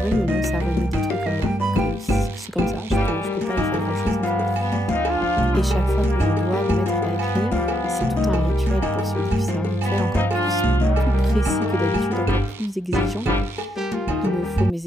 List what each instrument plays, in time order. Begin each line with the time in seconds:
Already playing: upright bass D2, upright piano B3 B4 D5, flute D5
0.11 upright bass C2, flute F5, high bongo, low bongo, high conga, high timbale, low timbale, short guiro
0.28 upright piano D#3 D#4 D#5, flute D#5, high bongo, high conga, high timbale, short guiro
0.44 high bongo, high conga, high timbale, long guiro, claves
0.60 upright piano G3 G4 A#4, flute G5, high bongo, high conga, high timbale
0.77 high bongo, high conga, short guiro
0.93 upright bass G2, upright piano D#3 D#4 D#5, flute G5, high bongo, low conga, high timbale, short guiro, claves
1.10 upright piano G3 G4 A#4, flute F5, high bongo, high conga, long guiro
1.26 upright piano G3 G4 A#4, flute D#5, high conga
1.42 upright bass G2, flute G5, high bongo, low bongo, high conga, high timbale, low timbale, short guiro, claves
1.60 upright piano B3 B4 D5, flute B5, high bongo, high conga, short guiro
1.75 upright bass G1, upright piano F4 G4 B4, flute G5, low bongo, high conga, high timbale, long guiro, claves
2.08 upright bass G1, upright piano F4 G4 B4, flute G5, low bongo, high conga, high timbale, long guiro, claves
2.58 upright bass G1, upright piano F4 G4 B4, flute G5, low bongo, high conga, high timbale, long guiro, claves
2.90 upright bass G1, trombone section D#3, upright piano F4 G4 B4, flute G5, low bongo, high conga, high timbale, long guiro, claves
2.94 trombone section G3
3.08 cowbell, low agogo, long guiro, claves
3.24 upright piano G3 G4 A#4, high conga
3.41 trombone section G3 A#3, cowbell, high conga, low agogo, short guiro
3.57 upright bass G2, upright piano D#3 D#4 D#5, cowbell, low conga, low agogo, short guiro, claves
3.74 trombone section G3 A#3, cowbell, high conga, low conga, low agogo, long guiro
3.89 upright piano G3 G4 A#4, high conga
4.06 upright bass G2, cowbell, high conga, low agogo, short guiro, claves
4.23 upright piano F3 F4 F5, trombone section G3 B3, cowbell, low agogo, short guiro
4.39 upright piano F3 F4 F5, cowbell, high conga, long guiro
4.56 trombone section G3 B3, high conga, low agogo, claves
4.72 upright piano B3 B4 D5, cowbell, high conga, low agogo, short guiro
4.88 upright bass D2, upright piano F3 F4 F5, trombone section C4 D#4, cowbell, high conga, short guiro
5.05 trombone section D4 F4, cowbell, high conga, low agogo, long guiro, claves
5.21 upright bass D2, upright piano F3 F4 F5, high conga
5.38 upright bass C2, cowbell, high conga, low timbale, low agogo, short guiro
5.54 upright piano D#3 D#4 D#5, trombone section D#3 G3, high conga, short guiro
5.71 cowbell, high conga, low agogo, long guiro, claves
5.88 upright piano G3 G4 A#4, high conga
6.04 trombone section G3 A#3, cowbell, high conga, low agogo, short guiro
6.20 upright bass G2, upright piano D#3 D#4 D#5, cowbell, low conga, low agogo, short guiro, claves
6.36 trombone section G3 A#3, cowbell, high conga, low agogo, long guiro
6.53 upright piano G3 G4 A#4, high conga
6.69 upright bass G2, cowbell, high conga, low agogo, short guiro, claves
6.86 upright piano F3 F4 F5, trombone section G3 B3, cowbell, low agogo, short guiro
7.02 upright piano F3 F4 F5, cowbell, high conga, long guiro
7.19 trombone section G3 B3, high conga, low agogo, claves
7.35 upright piano B3 B4 D5, cowbell, high conga, low agogo, short guiro
7.51 upright bass D2, trombone section D#3 G3, upright piano F3 F4 F5, cowbell, high conga, short guiro
7.68 trombone section G3 B3, cowbell, high conga, low agogo, long guiro, claves
7.84 upright piano F3 F4 F5, high conga
8.01 upright bass C2, cowbell, high conga, low timbale, low agogo, short guiro
8.16 upright piano D#3 D#4 D#5, trombone section D#3 G3, high conga, short guiro
8.33 cowbell, high conga, low agogo, long guiro, claves
8.49 upright piano G3 G4 A#4, high conga
8.66 trombone section G3 A#3, cowbell, high conga, low agogo, short guiro
8.82 upright bass G2, upright piano D#3 D#4 D#5, cowbell, low conga, low agogo, short guiro, claves
8.99 trombone section G3 A#3, cowbell, high conga, low agogo, long guiro
9.15 upright piano G3 G4 A#4, high conga
9.31 upright bass G2, cowbell, high conga, low agogo, short guiro, claves
9.48 upright piano F3 F4 F5, cowbell, high conga, low agogo, short guiro
9.64 upright piano F3 F4 F5, cowbell, high conga, long guiro
9.81 trombone section G3 B3, high conga, low agogo, claves
9.98 upright piano B3 B4 D5, cowbell, high conga, low agogo, short guiro
10.14 upright bass G2, upright piano F3 F4 F5, trombone section C4 D#4, cowbell, high conga, short guiro
10.31 trombone section D4 F4, cowbell, high conga, low agogo, long guiro, claves
10.47 upright piano F3 F4 F5, high conga
10.63 upright bass C2, cowbell, high conga, low timbale, low agogo, short guiro
10.80 upright piano D#3 D#4 D#5, trombone section D#3 G3, high conga, short guiro
10.96 cowbell, low agogo, long guiro, claves
11.14 upright piano G3 G4 A#4, high conga
11.28 trombone section G3 A#3, cowbell, high conga, low agogo, short guiro
11.45 upright bass G2, upright piano D#3 D#4 D#5, cowbell, low conga, low agogo, short guiro, claves
11.62 trombone section G3 A#3, cowbell, high conga, low agogo, long guiro
11.80 upright piano G3 G4 A#4, high conga
11.94 upright bass G2, cowbell, high conga, low agogo, short guiro, claves
12.11 upright piano F3 F4 F5, trombone section G3 B3, cowbell, high conga, low agogo, short guiro
12.27 upright bass G1, trombone section F3 G3 B3, upright piano D4 F4 G4, cowbell, low conga, high timbale, long guiro, claves
12.92 upright bass G1, trombone section F3 G3 B3, upright piano D4 F4 G4, cowbell, low conga, high timbale, long guiro, claves
13.26 upright bass G1, trombone section F3 G3 B3, upright piano D4 F4 G4, cowbell, low conga, high timbale, long guiro, claves
13.58 cowbell, high conga, low agogo, claves
13.76 upright piano G3 G4 A#4, trumpet G4, high conga
13.91 trumpet F4, cowbell, high conga, low agogo
14.07 upright bass D#2, upright piano D#3 D#4 D#5, cowbell, low conga, low agogo, claves
14.24 upright piano G3 G4 A#4, trumpet G4, cowbell, high conga, low conga, low agogo
14.42 upright piano G3 G4 A#4, high conga
14.56 upright bass G2, cowbell, high conga, low timbale, low agogo, claves